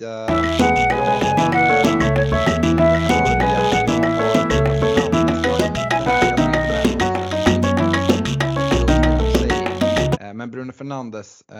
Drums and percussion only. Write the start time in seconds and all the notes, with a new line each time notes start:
0.28 high bongo, high conga, long guiro
0.44 high conga, claves
0.59 high bongo, high conga, short guiro
0.75 high conga, short guiro
0.90 high bongo, high conga, long guiro, claves
1.06 high conga
1.21 high bongo, low bongo, high conga, short guiro
1.37 high conga, short guiro
1.52 high bongo, high conga, long guiro, claves
1.69 high conga
1.84 high bongo, high conga, short guiro
2.00 high bongo, high conga, short guiro, claves
2.16 high bongo, high conga, long guiro
2.31 high bongo, high conga
2.46 high bongo, low bongo, high conga, short guiro, claves
2.63 high bongo, high conga, short guiro
2.78 high bongo, high conga, long guiro
2.94 high conga, claves
3.09 high bongo, high conga, short guiro
3.25 high conga, short guiro
3.40 high bongo, high conga, long guiro, claves
3.57 high conga
3.72 high bongo, low bongo, high conga, short guiro
3.87 high conga, short guiro
4.03 high bongo, high conga, long guiro, claves
4.19 high conga
4.34 high bongo, high conga, short guiro
4.50 high bongo, high conga, short guiro, claves
4.66 high bongo, high conga, long guiro
4.81 high bongo, high conga
4.97 high bongo, low bongo, high conga, short guiro, claves
5.12 high bongo, high conga, short guiro
5.28 high bongo, high conga, high timbale, long guiro
5.44 high conga, high timbale, claves
5.59 high bongo, high conga, low timbale, short guiro
5.75 high conga, high timbale, short guiro
5.90 high bongo, high conga, high timbale, long guiro, claves
6.07 high conga
6.22 high bongo, low bongo, high conga, high timbale, low timbale, short guiro
6.37 high conga, high timbale, short guiro
6.53 high bongo, high conga, high timbale, long guiro, claves
6.69 high conga
6.84 high bongo, high conga, high timbale, low timbale, short guiro
6.99 high bongo, high conga, high timbale, short guiro, claves
7.15 high bongo, high conga, long guiro
7.31 high bongo, high conga, high timbale
7.46 high bongo, low bongo, high conga, high timbale, low timbale, short guiro, claves
7.62 high bongo, high conga, short guiro
7.77 high bongo, high conga, high timbale, long guiro
7.93 high conga, high timbale, claves
8.09 high bongo, high conga, low timbale, short guiro
8.25 high conga, high timbale, short guiro
8.40 high bongo, high conga, high timbale, long guiro, claves
8.57 high conga
8.71 high bongo, low bongo, high conga, high timbale, low timbale, short guiro
8.88 high conga, high timbale, short guiro
9.03 high bongo, high timbale, long guiro, claves
9.20 high conga
9.35 high bongo, high conga, high timbale, low timbale, short guiro
9.50 high bongo, high conga, high timbale, short guiro, claves
9.66 high bongo, high conga, long guiro
9.81 high bongo, high conga, high timbale
9.96 high bongo, low bongo, high timbale, low timbale, short guiro, claves
10.12 high bongo, low conga, short guiro